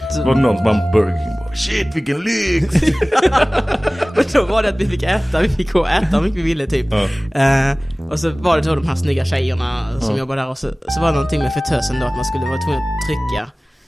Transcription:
Already playing: soft synth lead E5
0.09 detuned saw bass D2
0.36 soft synth lead F5
0.49 detuned saw bass F2
1.15 detuned saw bass D2
1.28 detuned saw bass A1
1.80 detuned saw bass D2
2.46 detuned saw bass C2
3.25 detuned saw bass C2
3.38 detuned saw bass G1
3.78 detuned saw bass G1
3.91 detuned saw bass F2
4.30 detuned saw bass G#1
4.70 detuned saw bass B1
5.36 detuned saw bass G#1
5.49 detuned saw bass D#1
5.88 detuned saw bass G#1
6.01 detuned saw bass G#1
6.41 detuned saw bass F#1
6.67 detuned saw bass A1
7.46 detuned saw bass A1
7.59 detuned saw bass E1
7.99 detuned saw bass E2
8.12 detuned saw bass D2
8.51 detuned saw bass D2
8.91 detuned saw bass F2
9.57 detuned saw bass D2
9.70 detuned saw bass A1
10.62 detuned saw bass D1
10.88 detuned saw bass C2, soft synth lead G5
11.14 soft synth lead D#5
11.41 soft synth lead G5
11.67 detuned saw bass C2
11.80 detuned saw bass G1
11.93 soft synth lead A5
12.20 detuned saw bass G1
12.33 detuned saw bass F2
12.46 soft synth lead A#5
12.72 detuned saw bass G#1, soft synth lead A5
12.99 soft synth lead B5
13.12 detuned saw bass B1

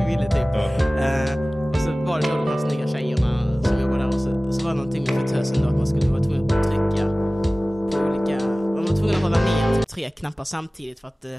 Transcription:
Already playing: fingered electric bass B1, tine electric piano A2 G3 B4 D5 G5
0.31 fingered electric bass C2, tine electric piano B4 E5, kick, closed hi-hat
0.56 tine electric piano G4 C5
0.78 fingered electric bass D2, tine electric piano D3 A3 F#4 C5, kick, closed hi-hat
1.27 closed hi-hat
1.74 clean electric guitar C4 A4, kick, closed hi-hat
2.20 tine electric piano D3 A3 F#4 A4, clean electric guitar E4 C5, closed hi-hat
2.24 finger snap
2.29 tine electric piano B4
2.47 clean electric guitar F#4 D5
2.70 closed hi-hat
3.17 fingered electric bass B1, kick, closed hi-hat
3.63 fingered electric bass C2, tine electric piano C3 G3 E4 B4, kick, closed hi-hat
4.12 closed hi-hat
4.59 closed hi-hat
5.06 tine electric piano C3 G3 E4 A4, finger snap, closed hi-hat
5.16 tine electric piano B4
5.54 fingered electric bass D2, closed hi-hat
6.01 fingered electric bass F#1, kick, closed hi-hat
6.49 fingered electric bass G1, tine electric piano G3 E4 A4 B4, kick, closed hi-hat
6.97 closed hi-hat
7.44 kick, closed hi-hat
7.91 tine electric piano G3 E4 A4 B4, closed hi-hat
8.39 closed hi-hat
8.87 fingered electric bass G1, closed hi-hat
9.13 snare
9.34 fingered electric bass A1, tine electric piano A3 G4 B4 C5, analog synth pad A3 C4 G4, kick, closed hi-hat, crash

